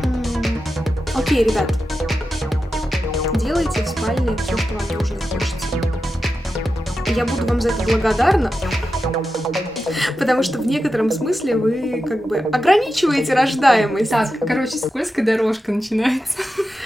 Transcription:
<<
  \new Staff \with { instrumentName = "Synth arpeggio sound" } { \clef bass \time 4/4 \key fes \lydian \tempo 4 = 145 ees16 ees16 fes16 fes'16 ges16 ees16 ees'16 fes16 ees16 ees16 ees'16 fes16 ees'16 r16 ees'16 ees16 | ees16 r16 ees'16 fes16 ees'16 r16 ees'16 ees16 ees16 r16 ees'16 r16 ges16 ees16 ees16 ees16 | e16 e16 ges16 ges'16 aes16 e16 e'16 ges16 e16 e16 e'16 ges16 e'16 r16 e'16 e16 | e16 r16 e'16 ges16 e'16 r16 e'16 e16 e16 r16 e'16 r16 e'16 r16 ges16 e16 |
e16 e16 ges16 ges'16 aes16 e16 e'16 ges16 e16 e16 e'16 ges16 e'16 r16 e'16 e16 | e16 r16 e'16 ges16 e'16 r16 e'16 e16 e16 r16 e16 e16 ges16 r16 b16 e16 | ees16 ees16 fes16 fes'16 ges16 ees16 ees'16 fes16 ees16 ees16 ees'16 fes16 ees'16 r16 ees'16 ees16 | ees16 r16 ees'16 fes16 ees'16 r16 ees'16 ees16 ees16 r16 ees'16 r16 ees'16 r16 fes16 ees16 |
ees16 ees16 fes16 fes'16 ges16 ees16 ees'16 fes16 ees16 ees16 ees'16 fes16 ees'16 r16 ees'16 ees16 | }
  \new Staff \with { instrumentName = "Analog synth bass" } { \clef bass \time 4/4 \key fes \lydian r16 ees,,16 ees,,16 ees,,16 r16 ees,16 ees,16 ees,16 r16 ees,,16 ees,,16 ees,,16 r16 ees,,16 ees,,16 ees,16 | r16 ees,,16 ees,,16 ees,,16 r16 ees,,16 ees,,16 des,16 r16 ges,,16 ees,,16 ees,,16 r16 ees,,16 ees,,16 ees,,16 | r16 e,,16 e,,16 e,,16 r16 e,16 e,16 e,16 r16 e,,16 e,,16 e,,16 r16 e,,16 e,,16 e,16 | r16 e,,16 e,,16 e,,16 r16 e,,16 e,,16 b,,16 r16 ges,,16 e,,16 e,,16 r16 e,,16 e,,16 e,,16 |
r16 e,,16 e,,16 e,,16 r16 e,16 e,16 e,16 r16 e,,16 e,,16 e,,16 r16 e,,16 e,,16 e,16 | r16 e,,16 e,,16 e,,16 r16 e,,16 e,,16 b,,16 r2 | r1 | r1 |
r1 | }
  \new DrumStaff \with { instrumentName = "Drums" } \drummode { \time 4/4 <hh bd>16 hh16 hho16 hh16 <hc hh bd ss>16 hh16 hho16 hh16 <hh bd>16 hh16 <hho ss>16 hho16 <hc hh bd>16 hh16 hho16 <hh ss>16 | <hh bd>16 hh16 hho16 hh16 <hc hh bd>16 <hh ss>16 hho16 hh16 <hh bd>16 hh16 <hho ss>16 hh16 <hc hh bd>16 hh16 hho16 hh16 | <hh bd>16 hh16 hho16 <hh ss>16 <hc hh bd>16 hh16 hho16 hh16 <hh bd>16 <hh ss>16 hho16 hho16 <hc hh bd>16 hh16 <hho ss>16 hh16 | <hh bd>16 hh16 hho16 hh16 <hc hh bd ss>16 hh16 hho16 hh16 <hh bd>16 <hh ss>16 hho16 hh16 <hc hh bd>16 hh16 hho16 <hh ss>16 |
<hh bd>16 hh16 hho16 hh16 <hc hh bd ss>16 hh16 hho16 hh16 <hh bd>16 hh16 <hho ss>16 hho16 <hc bd>16 hh16 hho16 <hh ss>16 | <hh bd>16 hh16 hho16 hh16 <hc hh bd>16 <hh ss>16 hho16 hh16 hh16 hho16 <hho ss>16 hh16 <hc hh>16 hh16 hho16 hh16 | r4 r4 r4 r4 | r4 r4 r4 r4 |
r4 r4 r4 r4 | }
>>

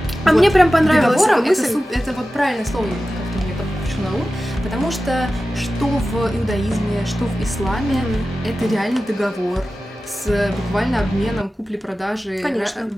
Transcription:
<<
  \new Staff \with { instrumentName = "Tonewheel organ" } { \time 4/4 \key c \minor \tempo 4 = 63 <c' g' d''>1~ | <c' g' d''>1~ | <c' g' d''>1 | }
  \new Staff \with { instrumentName = "Distorted electric guitar" } { \clef bass \time 4/4 \key c \minor <ees, bes, ees>8 <f, c f>8 r4. r16 <bes, f bes>8. <g, d g>8 | <c, g, c>8. <bes, f bes>8. <bes, f bes>8. <c, g,>16 <c, g,>16 <c, g,>16 <bes, f bes>8. <ees, bes, ees>16~ | <ees, bes, ees>8 <f, c f>8 r4. r16 <bes, f bes>8. <g, d g>8 | }
  \new Staff \with { instrumentName = "Distorted electric guitar" } { \clef bass \time 4/4 \key c \minor <ees, bes, ees>8 <f, c f>8 r4. r16 <bes, f bes>8. <g, d g>8 | <c, g, c>8. <bes, f bes>8. <bes, f bes>8. <c, g,>16 <c, g,>16 <c, g,>16 <bes, f bes>8. <ees, bes, ees>16~ | <ees, bes, ees>8 <f, c f>8 r4. r16 <bes, f bes>8. <g, d g>8 | }
  \new Staff \with { instrumentName = "Fingered electric bass" } { \clef bass \time 4/4 \key c \minor ees,,8 f,,8 r4. r16 bes,,8. g,,8 | c,,8. bes,,8. bes,,8. c,,16 c,,16 c,,16 bes,,8. ees,,16~ | ees,,8 f,,8 r4. r16 bes,,8. g,,8 | }
  \new DrumStaff \with { instrumentName = "Drums" } \drummode { \time 4/4 <cymc bd>8 <cymc bd>8 <cymc sn>8 cymc8 <cymc bd>8 cymc16 bd16 <cymc sn>8 <cymc bd>8 | <cymc bd>8 cymc16 bd16 <cymc sn>8 <cymc bd>8 cymc16 bd16 cymc8 <cymc sn>8 cymc16 bd16 | <cymc bd>8 <cymc bd>8 <cymc sn>8 cymc8 <cymc bd>8 cymc16 bd16 <cymc sn>8 <cymc bd>8 | }
>>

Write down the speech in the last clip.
А вот. мне прям понравилось договором, это, это, это вот правильное слово как-то мне пришло на ум, потому что что в иудаизме, что в исламе, mm это реально договор с буквально обменом купли-продажи, Конечно.